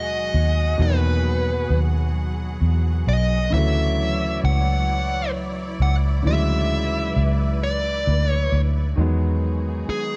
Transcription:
Already playing: D#2 B2 D#3 F#3 G#3 F#4 G#4 D#5 F#5
0.34 D#2
0.78 E2 B2 D#3 F#3
0.82 A#3 B4
0.89 B3
1.70 D#2
2.62 E2
3.07 B1 D#5
3.50 D2 C#3 E3 F#3 E4 C#5 D5 E5
3.56 A3
4.44 C#2 F#5
5.80 C#2 F#5
6.23 D2 C#3 E3 F#3 B4
6.27 G#3 E5
7.16 C#2
7.63 D5
8.07 D2
8.28 C#5
8.52 D2
8.96 E2 D#3 F#3 G#3 D#4 F#4 G#4
9.01 B3
9.89 G#4, muted fingered electric bass stroke

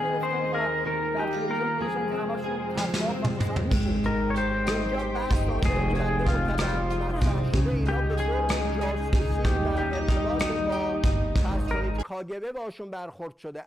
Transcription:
Already playing: D#2 D#3 C4 G#4 D#5
0.21 C4 C5
0.54 G#4 A#4
0.84 D#3 G3 F4 A#4
1.17 D#4 G4
1.33 F4
1.48 A#3 A#4
1.79 F2 C3 G#3 G#4 C5
2.12 C4
2.44 G#4
2.76 F3, snare
2.94 snare
3.08 C4
3.24 mid tom
3.39 G#3, mid tom
3.56 floor tom
3.71 G#1 G#3 C4 G5, kick, crash
4.03 D#4 A#4, closed hi-hat
4.30 C#5
4.35 G4 C5, closed hi-hat
4.66 D#4, cross-stick, closed hi-hat
4.98 G4, closed hi-hat
5.30 G1 D#4, kick, closed hi-hat
5.62 F1 F2 F3 C4 D#4 G#4, kick, closed hi-hat
5.94 C4 G#4, closed hi-hat
6.26 F4, kick, closed hi-hat
6.58 C4 F4, cross-stick, closed hi-hat
6.90 F4, closed hi-hat
7.21 C2 C4, kick, closed hi-hat
7.53 C#2 C#3 G#3 C#4 D#4, kick, closed hi-hat
7.85 D#4 G4, closed hi-hat
8.17 G#4, closed hi-hat
8.49 D#4, cross-stick, closed hi-hat
8.81 G#4, closed hi-hat
9.13 C#2 D#4, kick, closed hi-hat
9.45 D#2 D#3 G3 A#3 G4, kick, closed hi-hat
9.76 C#4 G4, closed hi-hat
9.93 D#4
10.08 D#4 G4, kick, closed hi-hat
10.39 D#4, cross-stick, closed hi-hat
10.72 G4, closed hi-hat
11.03 G1 D#4, kick, closed hi-hat
11.36 G#1 G#2 G#3 C4, kick, closed hi-hat
11.68 D#4 A#4, closed hi-hat
11.98 G#4, closed hi-hat

